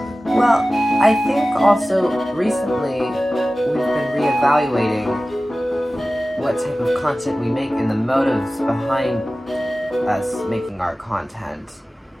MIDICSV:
0, 0, Header, 1, 3, 480
1, 0, Start_track
1, 0, Tempo, 438276
1, 55, Time_signature, 4, 2, 24, 8
1, 11706, End_track
2, 0, Start_track
2, 0, Title_t, "Pan flute"
2, 0, Program_c, 0, 75
2, 307, Note_on_c, 0, 78, 100
2, 778, Note_on_c, 0, 80, 116
2, 795, Note_off_c, 0, 78, 0
2, 1482, Note_on_c, 0, 78, 103
2, 1499, Note_off_c, 0, 80, 0
2, 1727, Note_on_c, 0, 76, 100
2, 1744, Note_off_c, 0, 78, 0
2, 1962, Note_off_c, 0, 76, 0
2, 1969, Note_on_c, 0, 75, 85
2, 2047, Note_off_c, 0, 75, 0
2, 2061, Note_on_c, 0, 75, 64
2, 2134, Note_off_c, 0, 75, 0
2, 2139, Note_on_c, 0, 75, 76
2, 2213, Note_off_c, 0, 75, 0
2, 2225, Note_on_c, 0, 75, 64
2, 2288, Note_off_c, 0, 75, 0
2, 2294, Note_on_c, 0, 75, 80
2, 2373, Note_off_c, 0, 75, 0
2, 2392, Note_on_c, 0, 75, 72
2, 2463, Note_off_c, 0, 75, 0
2, 2468, Note_on_c, 0, 75, 77
2, 2543, Note_off_c, 0, 75, 0
2, 2561, Note_on_c, 0, 75, 72
2, 2688, Note_on_c, 0, 73, 84
2, 2704, Note_off_c, 0, 75, 0
2, 2921, Note_off_c, 0, 73, 0
2, 2928, Note_on_c, 0, 71, 79
2, 3150, Note_off_c, 0, 71, 0
2, 3427, Note_on_c, 0, 73, 91
2, 3640, Note_off_c, 0, 73, 0
2, 3667, Note_on_c, 0, 73, 93
2, 3892, Note_on_c, 0, 71, 84
2, 3908, Note_off_c, 0, 73, 0
2, 4135, Note_on_c, 0, 75, 100
2, 4151, Note_off_c, 0, 71, 0
2, 4611, Note_on_c, 0, 80, 100
2, 4627, Note_off_c, 0, 75, 0
2, 5087, Note_off_c, 0, 80, 0
2, 5800, Note_on_c, 0, 68, 70
2, 6043, Note_on_c, 0, 71, 81
2, 6059, Note_off_c, 0, 68, 0
2, 6523, Note_off_c, 0, 71, 0
2, 6546, Note_on_c, 0, 75, 89
2, 7023, Note_on_c, 0, 73, 78
2, 7039, Note_off_c, 0, 75, 0
2, 7157, Note_on_c, 0, 71, 74
2, 7174, Note_off_c, 0, 73, 0
2, 7492, Note_off_c, 0, 71, 0
2, 7499, Note_on_c, 0, 71, 88
2, 7737, Note_on_c, 0, 69, 71
2, 7753, Note_off_c, 0, 71, 0
2, 8212, Note_off_c, 0, 69, 0
2, 9637, Note_on_c, 0, 73, 88
2, 10091, Note_off_c, 0, 73, 0
2, 10377, Note_on_c, 0, 75, 97
2, 10867, Note_on_c, 0, 71, 81
2, 10883, Note_off_c, 0, 75, 0
2, 11101, Note_off_c, 0, 71, 0
2, 11112, Note_on_c, 0, 71, 83
2, 11355, Note_on_c, 0, 69, 84
2, 11372, Note_off_c, 0, 71, 0
2, 11706, Note_off_c, 0, 69, 0
2, 11706, End_track
3, 0, Start_track
3, 0, Title_t, "Steel pan"
3, 0, Program_c, 1, 114
3, 274, Note_on_c, 1, 57, 70
3, 280, Note_on_c, 1, 61, 66
3, 286, Note_on_c, 1, 64, 86
3, 357, Note_off_c, 1, 57, 0
3, 361, Note_off_c, 1, 61, 0
3, 363, Note_off_c, 1, 64, 0
3, 392, Note_on_c, 1, 57, 76
3, 398, Note_on_c, 1, 61, 74
3, 410, Note_on_c, 1, 66, 85
3, 619, Note_off_c, 1, 57, 0
3, 623, Note_off_c, 1, 61, 0
3, 628, Note_off_c, 1, 66, 0
3, 760, Note_on_c, 1, 57, 65
3, 767, Note_on_c, 1, 61, 63
3, 773, Note_on_c, 1, 64, 77
3, 912, Note_off_c, 1, 57, 0
3, 916, Note_off_c, 1, 61, 0
3, 918, Note_off_c, 1, 64, 0
3, 992, Note_on_c, 1, 57, 68
3, 998, Note_on_c, 1, 61, 67
3, 1009, Note_on_c, 1, 64, 74
3, 1218, Note_off_c, 1, 57, 0
3, 1221, Note_off_c, 1, 61, 0
3, 1227, Note_off_c, 1, 64, 0
3, 1362, Note_on_c, 1, 57, 70
3, 1374, Note_on_c, 1, 61, 72
3, 1380, Note_on_c, 1, 64, 87
3, 1583, Note_off_c, 1, 57, 0
3, 1589, Note_off_c, 1, 61, 0
3, 1592, Note_off_c, 1, 64, 0
3, 1736, Note_on_c, 1, 57, 79
3, 1744, Note_on_c, 1, 61, 73
3, 1752, Note_on_c, 1, 63, 83
3, 1973, Note_off_c, 1, 57, 0
3, 1977, Note_off_c, 1, 61, 0
3, 1981, Note_off_c, 1, 63, 0
3, 2194, Note_on_c, 1, 59, 74
3, 2208, Note_on_c, 1, 63, 63
3, 2218, Note_on_c, 1, 66, 89
3, 2275, Note_off_c, 1, 59, 0
3, 2282, Note_off_c, 1, 63, 0
3, 2287, Note_off_c, 1, 66, 0
3, 2326, Note_on_c, 1, 59, 77
3, 2332, Note_on_c, 1, 63, 66
3, 2336, Note_on_c, 1, 66, 89
3, 2544, Note_off_c, 1, 59, 0
3, 2547, Note_off_c, 1, 63, 0
3, 2549, Note_off_c, 1, 66, 0
3, 2679, Note_on_c, 1, 59, 69
3, 2689, Note_on_c, 1, 63, 72
3, 2700, Note_on_c, 1, 66, 77
3, 2829, Note_off_c, 1, 59, 0
3, 2834, Note_off_c, 1, 63, 0
3, 2839, Note_off_c, 1, 66, 0
3, 2923, Note_on_c, 1, 59, 72
3, 2930, Note_on_c, 1, 63, 70
3, 2938, Note_on_c, 1, 66, 82
3, 3141, Note_off_c, 1, 59, 0
3, 3144, Note_off_c, 1, 63, 0
3, 3148, Note_off_c, 1, 66, 0
3, 3279, Note_on_c, 1, 59, 74
3, 3284, Note_on_c, 1, 63, 70
3, 3290, Note_on_c, 1, 66, 82
3, 3499, Note_off_c, 1, 59, 0
3, 3501, Note_off_c, 1, 63, 0
3, 3505, Note_off_c, 1, 66, 0
3, 3633, Note_on_c, 1, 59, 80
3, 3641, Note_on_c, 1, 63, 72
3, 3654, Note_on_c, 1, 66, 87
3, 3927, Note_off_c, 1, 59, 0
3, 3931, Note_off_c, 1, 63, 0
3, 3938, Note_off_c, 1, 66, 0
3, 4107, Note_on_c, 1, 59, 82
3, 4110, Note_on_c, 1, 63, 65
3, 4122, Note_on_c, 1, 66, 85
3, 4189, Note_off_c, 1, 59, 0
3, 4191, Note_off_c, 1, 63, 0
3, 4196, Note_off_c, 1, 66, 0
3, 4227, Note_on_c, 1, 59, 75
3, 4236, Note_on_c, 1, 63, 68
3, 4243, Note_on_c, 1, 66, 84
3, 4452, Note_off_c, 1, 59, 0
3, 4456, Note_off_c, 1, 63, 0
3, 4460, Note_off_c, 1, 66, 0
3, 4582, Note_on_c, 1, 59, 78
3, 4590, Note_on_c, 1, 63, 72
3, 4603, Note_on_c, 1, 66, 78
3, 4738, Note_off_c, 1, 59, 0
3, 4742, Note_off_c, 1, 63, 0
3, 4749, Note_off_c, 1, 66, 0
3, 4832, Note_on_c, 1, 59, 76
3, 4839, Note_on_c, 1, 63, 71
3, 4846, Note_on_c, 1, 66, 82
3, 5054, Note_off_c, 1, 59, 0
3, 5057, Note_off_c, 1, 63, 0
3, 5061, Note_off_c, 1, 66, 0
3, 5188, Note_on_c, 1, 59, 92
3, 5194, Note_on_c, 1, 63, 89
3, 5200, Note_on_c, 1, 66, 94
3, 5412, Note_off_c, 1, 59, 0
3, 5415, Note_off_c, 1, 63, 0
3, 5418, Note_off_c, 1, 66, 0
3, 5534, Note_on_c, 1, 59, 93
3, 5536, Note_on_c, 1, 63, 87
3, 5550, Note_on_c, 1, 66, 104
3, 5788, Note_off_c, 1, 59, 0
3, 5790, Note_off_c, 1, 63, 0
3, 5796, Note_off_c, 1, 66, 0
3, 6018, Note_on_c, 1, 59, 59
3, 6028, Note_on_c, 1, 64, 60
3, 6037, Note_on_c, 1, 68, 69
3, 6176, Note_off_c, 1, 59, 0
3, 6181, Note_off_c, 1, 64, 0
3, 6186, Note_off_c, 1, 68, 0
3, 6257, Note_on_c, 1, 59, 55
3, 6265, Note_on_c, 1, 64, 53
3, 6275, Note_on_c, 1, 68, 62
3, 6416, Note_off_c, 1, 59, 0
3, 6420, Note_off_c, 1, 64, 0
3, 6425, Note_off_c, 1, 68, 0
3, 6499, Note_on_c, 1, 59, 60
3, 6504, Note_on_c, 1, 64, 51
3, 6511, Note_on_c, 1, 68, 60
3, 6801, Note_off_c, 1, 59, 0
3, 6803, Note_off_c, 1, 64, 0
3, 6806, Note_off_c, 1, 68, 0
3, 6989, Note_on_c, 1, 59, 56
3, 6990, Note_on_c, 1, 64, 53
3, 7004, Note_on_c, 1, 68, 59
3, 7070, Note_off_c, 1, 59, 0
3, 7071, Note_off_c, 1, 64, 0
3, 7077, Note_off_c, 1, 68, 0
3, 7100, Note_on_c, 1, 59, 57
3, 7108, Note_on_c, 1, 64, 58
3, 7115, Note_on_c, 1, 68, 74
3, 7329, Note_off_c, 1, 59, 0
3, 7333, Note_off_c, 1, 64, 0
3, 7337, Note_off_c, 1, 68, 0
3, 7457, Note_on_c, 1, 59, 69
3, 7464, Note_on_c, 1, 64, 62
3, 7476, Note_on_c, 1, 71, 73
3, 7711, Note_off_c, 1, 59, 0
3, 7715, Note_off_c, 1, 64, 0
3, 7721, Note_off_c, 1, 71, 0
3, 7947, Note_on_c, 1, 61, 62
3, 7956, Note_on_c, 1, 64, 57
3, 7964, Note_on_c, 1, 69, 70
3, 8103, Note_off_c, 1, 61, 0
3, 8107, Note_off_c, 1, 64, 0
3, 8111, Note_off_c, 1, 69, 0
3, 8195, Note_on_c, 1, 61, 59
3, 8203, Note_on_c, 1, 64, 58
3, 8210, Note_on_c, 1, 69, 62
3, 8347, Note_off_c, 1, 61, 0
3, 8351, Note_off_c, 1, 64, 0
3, 8355, Note_off_c, 1, 69, 0
3, 8439, Note_on_c, 1, 61, 73
3, 8446, Note_on_c, 1, 64, 59
3, 8452, Note_on_c, 1, 69, 76
3, 8733, Note_off_c, 1, 61, 0
3, 8736, Note_off_c, 1, 64, 0
3, 8739, Note_off_c, 1, 69, 0
3, 8914, Note_on_c, 1, 61, 72
3, 8925, Note_on_c, 1, 64, 64
3, 8936, Note_on_c, 1, 71, 80
3, 8995, Note_off_c, 1, 61, 0
3, 9000, Note_off_c, 1, 64, 0
3, 9006, Note_off_c, 1, 71, 0
3, 9046, Note_on_c, 1, 61, 78
3, 9055, Note_on_c, 1, 64, 69
3, 9065, Note_on_c, 1, 69, 83
3, 9265, Note_off_c, 1, 61, 0
3, 9270, Note_off_c, 1, 64, 0
3, 9274, Note_off_c, 1, 69, 0
3, 9411, Note_on_c, 1, 61, 79
3, 9414, Note_on_c, 1, 64, 71
3, 9426, Note_on_c, 1, 69, 80
3, 9651, Note_off_c, 1, 61, 0
3, 9653, Note_off_c, 1, 64, 0
3, 9659, Note_off_c, 1, 69, 0
3, 9898, Note_on_c, 1, 59, 66
3, 9906, Note_on_c, 1, 63, 55
3, 9911, Note_on_c, 1, 66, 73
3, 10041, Note_off_c, 1, 59, 0
3, 10045, Note_off_c, 1, 63, 0
3, 10047, Note_off_c, 1, 66, 0
3, 10136, Note_on_c, 1, 59, 54
3, 10145, Note_on_c, 1, 63, 53
3, 10155, Note_on_c, 1, 66, 66
3, 10280, Note_off_c, 1, 59, 0
3, 10285, Note_off_c, 1, 63, 0
3, 10289, Note_off_c, 1, 66, 0
3, 10368, Note_on_c, 1, 59, 64
3, 10375, Note_on_c, 1, 63, 54
3, 10386, Note_on_c, 1, 66, 65
3, 10660, Note_off_c, 1, 59, 0
3, 10664, Note_off_c, 1, 63, 0
3, 10669, Note_off_c, 1, 66, 0
3, 10846, Note_on_c, 1, 59, 57
3, 10853, Note_on_c, 1, 63, 58
3, 10867, Note_on_c, 1, 66, 61
3, 10924, Note_off_c, 1, 59, 0
3, 10927, Note_off_c, 1, 63, 0
3, 10934, Note_off_c, 1, 66, 0
3, 10969, Note_on_c, 1, 59, 65
3, 10977, Note_on_c, 1, 63, 60
3, 10981, Note_on_c, 1, 66, 66
3, 11189, Note_off_c, 1, 59, 0
3, 11193, Note_off_c, 1, 63, 0
3, 11195, Note_off_c, 1, 66, 0
3, 11311, Note_on_c, 1, 59, 67
3, 11315, Note_on_c, 1, 63, 60
3, 11323, Note_on_c, 1, 66, 69
3, 11564, Note_off_c, 1, 59, 0
3, 11566, Note_off_c, 1, 63, 0
3, 11570, Note_off_c, 1, 66, 0
3, 11706, End_track
0, 0, End_of_file